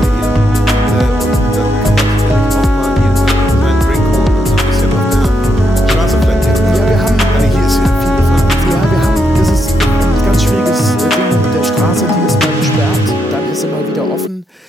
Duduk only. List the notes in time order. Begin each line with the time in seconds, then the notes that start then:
Already playing: B3
2.30 C#4
3.62 E4
3.95 D#4
4.94 C#4
5.25 B3
5.53 B3
5.59 A3
7.54 C#4
8.84 E4
9.17 D#4
9.82 C#4
10.14 B3